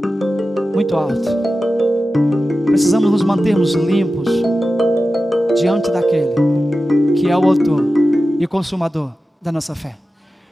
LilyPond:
<<
  \new Staff \with { instrumentName = "Kalimba" } { \time 12/8 \key g \dorian \tempo 4. = 114 << { g'8 c''8 a'4. c''4 d''8 e''4 c''4 | d'8 g'8 e'4. g'4 a'8 bes'4 g'4 | bes'8 e''8 c''4. e''4 d''8 e''4 c''4 | d'4 e'4. g'4 f'8 g'4 e'4 | } \\ { g4 r8 g'4 r8 bes4 r8 bes'4 r8 | d4 r8 d'4 r8 f4 r8 f'4 r8 | bes4 r8 bes'4 r8 bes'4 r8 bes'4 r8 | d4 r8 d'4 r8 d'4 r8 d'4 r8 | } >> }
  \new Staff \with { instrumentName = "Kalimba" } { \time 12/8 \key g \dorian << { r4 a'8 c''4 a'4. bes'8 d''4. | r4 e'8 g'4 e'4. f'8 a'4. | g'4 c''8 e''4 c''4. bes'8 d''4. | c''4 e'8 g'4 e'4. d'8 f'4. | } \\ { r8 g4 r8 bes'4 r8 bes4 r8 bes'4 | r8 d4 r8 f'4 r8 f4 r8 f'4 | r8 bes4 r8 d''4 r8 f'4 r8 bes'4 | r8 d4 r8 f'4 r8 a4 r8 d'4 | } >> }
>>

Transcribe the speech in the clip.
muito alto. Precisamos nos mantermos limpos diante daquele que é o autor e consumador da nossa fé.